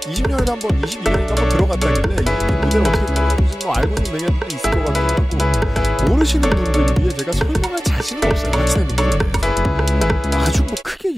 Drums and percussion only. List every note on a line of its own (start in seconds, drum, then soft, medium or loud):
0.02 open hi-hat loud
0.16 closed hi-hat medium
0.25 kick loud
0.25 cross-stick loud
0.39 kick medium
0.39 cross-stick medium
0.39 closed hi-hat medium
0.47 open hi-hat loud
0.61 closed hi-hat medium
0.69 kick loud
0.83 cross-stick medium
0.92 open hi-hat loud
1.06 cross-stick medium
1.06 closed hi-hat medium
1.14 kick loud
1.14 cross-stick loud
1.28 closed hi-hat soft
1.37 open hi-hat medium
1.51 closed hi-hat medium
1.59 kick loud
1.73 closed hi-hat soft
1.81 open hi-hat medium
1.95 closed hi-hat medium
2.04 kick loud
2.04 cross-stick loud
2.18 kick medium
2.18 cross-stick medium
2.18 closed hi-hat soft
2.27 open hi-hat loud
2.40 closed hi-hat medium
2.49 kick loud
2.63 cross-stick medium
2.71 open hi-hat loud
2.85 cross-stick medium
2.85 closed hi-hat medium
2.93 kick loud
2.93 cross-stick loud
3.08 closed hi-hat soft
3.16 open hi-hat medium
3.30 closed hi-hat medium
3.38 kick loud
3.52 closed hi-hat soft
3.61 open hi-hat medium
3.75 closed hi-hat medium
3.83 kick loud
3.83 cross-stick loud
3.97 kick medium
3.97 cross-stick medium
3.97 closed hi-hat medium
4.05 open hi-hat medium
4.19 closed hi-hat medium
4.28 kick loud
4.42 cross-stick medium
4.50 open hi-hat loud
4.64 cross-stick soft
4.64 closed hi-hat medium
4.72 kick loud
4.72 cross-stick loud
4.87 closed hi-hat soft
4.95 open hi-hat medium
5.09 closed hi-hat medium
5.17 kick loud
5.31 closed hi-hat soft
5.40 open hi-hat medium
5.54 closed hi-hat medium
5.62 kick loud
5.62 cross-stick loud
5.76 kick medium
5.76 cross-stick medium
5.76 closed hi-hat soft
5.85 open hi-hat medium
5.99 closed hi-hat medium
6.07 kick loud
6.21 cross-stick medium
6.29 open hi-hat loud
6.43 cross-stick soft
6.43 closed hi-hat medium
6.52 kick loud
6.52 cross-stick loud
6.66 closed hi-hat soft
6.74 open hi-hat medium
6.88 closed hi-hat medium
6.96 kick loud
7.10 closed hi-hat soft
7.19 open hi-hat medium
7.33 closed hi-hat medium
7.41 kick loud
7.41 cross-stick loud
7.55 kick medium
7.55 cross-stick medium
7.55 closed hi-hat medium
7.64 open hi-hat medium
7.64 high woodblock medium
7.77 closed hi-hat medium
7.86 kick loud
8.00 cross-stick medium
8.08 open hi-hat loud
8.22 cross-stick soft
8.22 closed hi-hat medium
8.31 kick loud
8.31 cross-stick loud
8.45 closed hi-hat soft
8.53 open hi-hat medium
8.53 high woodblock medium
8.67 closed hi-hat medium
8.75 kick loud
8.90 closed hi-hat soft
8.98 open hi-hat loud
8.98 high woodblock medium
9.12 closed hi-hat medium
9.20 kick loud
9.20 cross-stick loud
9.34 kick medium
9.34 cross-stick medium
9.34 closed hi-hat medium
9.34 high woodblock medium
9.43 open hi-hat medium
9.57 closed hi-hat medium
9.65 kick loud
9.79 cross-stick medium
9.88 open hi-hat loud
10.02 cross-stick soft
10.02 closed hi-hat medium
10.10 kick loud
10.10 cross-stick loud
10.24 closed hi-hat soft
10.32 open hi-hat medium
10.46 closed hi-hat medium
10.55 kick loud
10.68 closed hi-hat soft
10.77 open hi-hat loud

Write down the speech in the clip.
20년에도 한번 22년인가 한번 들어갔다길래 이미 무대를 어떻게 꾸미는지는 뭐 알고 있는 매니아들도 있을 것 같긴 하고 모르시는 분들을 위해 제가 설명할 자신은 없어요. 하츠네 미쿠에 대해서. 아주 뭐 크게